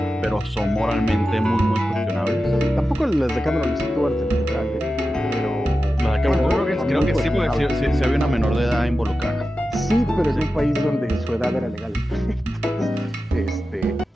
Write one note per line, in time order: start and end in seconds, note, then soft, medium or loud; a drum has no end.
0.00 0.20 F#2 medium
0.00 0.38 D3 medium
0.00 0.44 D4 medium
0.00 0.44 E4 medium
0.00 0.45 A#4 medium
0.00 0.37 F#5 medium
0.24 1.03 B1 medium
0.24 high timbale medium
0.41 high timbale medium
0.57 0.74 C#3 medium
0.57 0.76 E5 loud
0.57 high timbale medium
0.57 claves medium
0.76 1.07 D3 medium
0.76 1.07 F#5 loud
0.91 1.03 C#4 medium
0.91 1.03 D4 medium
0.91 1.03 A4 loud
0.91 high timbale medium
1.08 1.56 F#2 medium
1.08 1.25 E3 medium
1.08 1.14 C#4 medium
1.08 1.14 D4 medium
1.08 1.15 A4 medium
1.08 1.27 G#5 loud
1.08 high timbale medium
1.08 claves medium
1.17 1.64 C#4 medium
1.17 1.64 D4 medium
1.17 1.64 A4 medium
1.26 1.42 F#3 medium
1.26 1.43 A5 medium
1.44 1.75 F#3 medium
1.44 1.78 B5 loud
1.59 2.38 G2 medium
1.59 high timbale medium
1.59 low timbale medium
1.76 1.93 E3 medium
1.76 1.94 G#5 loud
1.76 high timbale loud
1.76 claves medium
1.93 2.02 A#2 medium
1.93 2.01 E5 loud
2.10 2.75 A#2 medium
2.10 2.74 D5 medium
2.10 high timbale medium
2.26 2.39 A#3 medium
2.26 2.39 F4 medium
2.26 2.39 A4 medium
2.26 high timbale medium
2.26 claves medium
2.44 2.91 C2 medium
2.44 2.50 A#3 medium
2.44 2.50 F4 medium
2.44 2.50 A4 medium
2.52 2.61 A#3 medium
2.52 2.61 F4 medium
2.52 2.61 A4 loud
2.61 3.15 D4 medium
2.61 3.15 E4 medium
2.61 3.16 A#4 loud
2.61 high timbale loud
2.61 claves medium
2.95 3.74 D2 medium
2.95 high timbale medium
3.12 high timbale medium
3.29 3.45 D3 medium
3.29 3.45 F#5 loud
3.29 high timbale medium
3.29 claves medium
3.46 3.77 C#3 medium
3.46 3.81 E5 loud
3.62 3.74 C#4 medium
3.62 3.75 E4 medium
3.62 3.75 F#4 medium
3.62 high timbale medium
3.79 4.27 D2 medium
3.79 3.96 A2 medium
3.79 3.86 C#4 medium
3.79 3.86 E4 medium
3.79 3.86 F#4 medium
3.79 3.95 C#5 loud
3.79 high timbale loud
3.79 claves medium
3.88 4.36 C#4 medium
3.88 4.36 E4 medium
3.88 4.36 F#4 medium
3.96 4.44 F#2 medium
3.96 4.49 B4 medium
4.30 5.10 D2 medium
4.30 high timbale medium
4.30 low timbale medium
4.46 4.79 A2 medium
4.46 4.79 C5 medium
4.46 high timbale loud
4.46 claves medium
4.80 5.12 C3 medium
4.80 5.16 E5 loud
4.80 high timbale medium
4.98 5.10 C4 medium
4.98 5.10 F#4 medium
4.98 5.11 G#4 medium
4.98 high timbale medium
4.98 claves medium
5.14 5.63 A1 medium
5.14 5.78 D3 loud
5.14 5.21 C4 medium
5.14 5.21 F#4 medium
5.14 5.22 G#4 medium
5.14 5.79 F#5 loud
5.24 5.71 C4 medium
5.24 5.71 F#4 medium
5.24 5.72 G#4 medium
5.32 high timbale loud
5.32 claves medium
5.66 6.45 C#2 medium
5.66 5.82 F#5 medium
5.66 high timbale medium
5.82 5.99 D5 medium
5.82 high timbale medium
5.98 6.15 C#3 medium
5.98 6.15 F#5 loud
5.98 high timbale medium
5.98 claves medium
6.15 6.48 C#3 medium
6.15 6.48 E5 loud
6.33 6.46 B3 medium
6.33 6.46 E4 medium
6.33 6.46 G#4 medium
6.33 high timbale medium
6.49 6.98 E2 loud
6.49 7.14 G#2 medium
6.49 6.57 B3 medium
6.49 6.57 E4 medium
6.49 6.57 G#4 medium
6.49 7.14 C#5 loud
6.49 high timbale medium
6.49 claves medium
6.59 7.07 B3 medium
6.59 7.07 E4 medium
6.59 7.07 F#4 medium
7.01 7.81 G#1 medium
7.01 high timbale medium
7.01 low timbale medium
7.17 7.50 B2 medium
7.17 7.50 E5 medium
7.17 high timbale medium
7.17 claves medium
7.50 7.68 D3 medium
7.50 7.69 F#5 loud
7.50 high timbale medium
7.69 7.85 B2 medium
7.69 7.81 B3 medium
7.69 7.82 D4 medium
7.69 7.82 F#4 medium
7.69 7.87 E5 medium
7.69 high timbale medium
7.69 claves medium
7.85 8.34 C#2 loud
7.85 8.01 D3 medium
7.85 7.92 B3 medium
7.85 7.92 D4 medium
7.85 7.92 F#4 medium
7.85 8.03 F#5 medium
7.93 8.01 B3 medium
7.93 8.01 D4 medium
7.93 8.03 F#4 medium
8.02 8.50 C#3 medium
8.02 8.58 B3 medium
8.02 8.58 D4 medium
8.02 8.58 F4 medium
8.02 8.52 F5 medium
8.02 high timbale loud
8.02 claves medium
8.21 high timbale loud
8.37 9.17 C#2 medium
8.44 low timbale loud
8.55 low timbale medium
8.71 9.20 E3 medium
8.71 9.20 B3 soft
8.71 9.21 D#4 medium
8.71 high timbale medium
8.71 claves medium
9.05 9.23 F#5 medium
9.05 high timbale medium
9.22 9.71 G#1 medium
9.22 9.38 E3 soft
9.22 9.38 B3 soft
9.22 9.39 D#4 medium
9.22 9.40 D#5 medium
9.22 high timbale medium
9.22 claves medium
9.41 9.57 E5 medium
9.57 9.74 F5 medium
9.73 10.53 F#1 medium
9.73 9.91 F#5 medium
9.73 high timbale medium
9.73 low timbale medium
9.90 10.08 G#5 medium
9.90 high timbale medium
9.90 claves medium
10.07 10.56 G#3 medium
10.07 10.57 A3 soft
10.07 10.57 E4 medium
10.07 10.56 A5 medium
10.24 high timbale medium
10.41 high timbale medium
10.41 claves medium
10.59 11.07 B1 medium
10.59 10.76 E5 medium
10.75 10.99 G#3 medium
10.75 10.99 A3 medium
10.75 10.99 C#4 soft
10.75 10.99 D#4 medium
10.75 11.74 D#5 medium
10.75 high timbale loud
10.75 claves medium
11.10 11.90 E2 medium
11.10 high timbale medium
11.10 low timbale medium
11.27 high timbale medium
11.42 11.66 F#3 medium
11.42 11.66 G#3 soft
11.42 11.67 D#4 medium
11.42 high timbale medium
11.42 claves medium
11.78 high timbale medium
11.95 12.43 B1 medium
11.95 high timbale medium
11.95 claves medium
12.11 12.27 F#3 soft
12.11 12.27 G#3 soft
12.11 12.27 D#4 medium
12.46 13.26 A1 medium
12.46 high timbale medium
12.63 12.80 E4 medium
12.63 12.80 G#4 medium
12.63 12.80 B4 medium
12.63 12.80 E5 medium
12.63 high timbale loud
12.63 claves medium
12.80 13.03 G3 medium
12.80 13.04 B3 medium
12.80 13.04 C#4 medium
12.80 12.98 D#4 medium
12.80 12.98 D#5 medium
12.97 high timbale medium
13.14 high timbale medium
13.14 claves medium
13.31 13.79 E2 medium
13.31 high timbale medium
13.48 high timbale medium
13.48 claves medium
13.82 14.04 D2 medium
13.82 low timbale loud
13.99 14.04 F#4 medium
13.99 14.04 F#5 loud
13.99 low timbale medium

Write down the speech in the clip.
pero son moralmente muy, muy cuestionables. Tampoco las de Cameron Stewart en general, ¿eh? pero... Las de Cameron creo que, creo que sí, porque sí, había una menor de edad involucrada. Sí, pero en un país donde su edad era legal. Entonces, este,